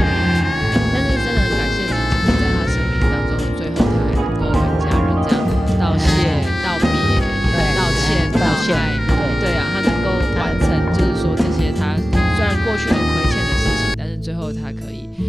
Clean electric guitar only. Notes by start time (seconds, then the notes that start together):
4.16 B3 G#4
4.41 D4 A#4
4.55 D#4 C5
4.80 F4 C#5
5.17 G4 D#5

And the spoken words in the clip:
嗯，嗯，但是真的很感谢主，其实在他生命当中的最后，他还能够跟家人这样道谢、哎道别，也，道歉、哎道爱歉，。对对啊，他能够完成，就是说这些他虽然过去很亏欠的事情，但是最后他可以